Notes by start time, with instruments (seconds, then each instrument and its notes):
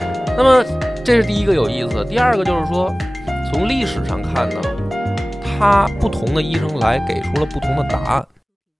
Already playing: ambient pad D#3 G#3 A#3 G5
0.00 fretless electric bass F2, tine electric piano F3 D#4 G4 G#4 A#4, synth pluck F4, grand piano F5, finger snap, shaker
0.14 closed hi-hat, shaker
0.21 tine electric piano D#3, grand piano F5
0.25 ambient pad C#3 G3 F4, tine electric piano C#4 F4 G4, synth pluck D#4, grand piano D#5, kick, closed hi-hat, shaker
0.30 tine electric piano C5
0.42 fretless electric bass D#2
0.54 synth pluck G4, claves, shaker
0.69 fretless electric bass D#2, closed hi-hat, shaker
0.81 synth pluck D#4, grand piano D#5, finger snap, kick, closed hi-hat, shaker
0.97 closed hi-hat, shaker
1.09 fretless electric bass A#1, synth pluck A#4, shaker
1.24 closed hi-hat, claves, shaker
1.36 synth pluck D#4, kick, closed hi-hat, shaker
1.51 closed hi-hat, shaker
1.60 tine electric piano D#3 C#4 F4, synth pluck D#4
1.64 tine electric piano G4 C#5, shaker
1.79 shaker
1.90 synth pluck G4, kick, closed hi-hat, claves, shaker
2.07 shaker
2.18 fretless electric bass D#2, synth pluck D#4, finger snap, shaker
2.33 closed hi-hat, shaker
2.45 fretless electric bass F2, ambient pad D#3 G#3 A#3 G5, synth pluck D#4, grand piano G5, kick, closed hi-hat, claves, shaker
2.73 synth pluck G#4, shaker
2.87 fretless electric bass F2, shaker
3.00 synth pluck D#4, finger snap, kick, closed hi-hat, shaker
3.15 closed hi-hat, claves, shaker
3.27 fretless electric bass C2, synth pluck F4, grand piano F5, shaker
3.43 shaker
3.54 synth pluck D#4, grand piano F5, kick, closed hi-hat, shaker
3.69 closed hi-hat, shaker
3.80 tine electric piano F3 D#4 G4 G#4 A#4, synth pluck G4, claves, shaker
3.96 fretless electric bass C2, shaker
4.08 synth pluck D#4, kick, closed hi-hat, shaker
4.23 fretless electric bass D#2
4.34 fretless electric bass F2, tine electric piano F3 D#4 G4 G#4 A#4, synth pluck G#4, grand piano D#5, finger snap, shaker
4.51 closed hi-hat, claves, shaker
4.60 ambient pad F3, tine electric piano G3 C#4, synth pluck F4, grand piano C#5, kick, closed hi-hat
4.64 tine electric piano F4 A#4, shaker
4.78 fretless electric bass G2
4.90 synth pluck G4, grand piano F5, shaker
5.05 fretless electric bass G2, shaker
5.17 synth pluck F4, finger snap, kick, closed hi-hat, claves, shaker
5.33 closed hi-hat, shaker
5.45 fretless electric bass C#2, synth pluck A#4, shaker
5.61 shaker
5.72 synth pluck F4, kick, closed hi-hat, shaker
5.87 closed hi-hat, claves, shaker
5.96 tine electric piano G3 C#4 F4, synth pluck C#5
6.01 tine electric piano C5, shaker
6.16 shaker
6.27 synth pluck F4, kick, closed hi-hat, shaker
6.54 fretless electric bass G2, synth pluck G4, finger snap, claves, shaker
6.69 closed hi-hat, shaker
6.81 fretless electric bass F2, ambient pad D#3 G#3 A#3, synth pluck D#4, grand piano G5, kick, closed hi-hat, shaker
7.09 synth pluck G4, shaker
7.24 fretless electric bass F2, claves, shaker
7.36 synth pluck D#4, finger snap, kick, closed hi-hat, shaker
7.51 closed hi-hat, shaker
7.62 fretless electric bass C2, synth pluck G#4, grand piano F5, shaker
7.79 shaker
7.89 synth pluck D#4, grand piano D#5, kick, closed hi-hat, claves, shaker
8.05 closed hi-hat, shaker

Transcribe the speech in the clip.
那么这是第一个有意思，第二个就是说，从历史上看呢，他不同的医生来给出了不同的答案，